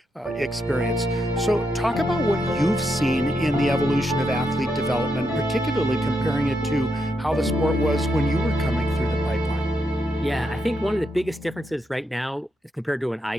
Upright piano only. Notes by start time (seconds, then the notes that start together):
0.25 A#2 D5
0.81 A#3 F5
1.36 F4 A#4 G5
1.93 F2 F5
2.47 A3 C5
3.01 F4 G4
3.54 F2 F5
4.10 A3 A5
4.67 D4 A4 D5
5.29 A2 E5
5.94 A3
6.62 C4 A4
7.32 D2 D5
7.39 D3
7.46 F3
7.53 E4
7.60 A4
7.67 E5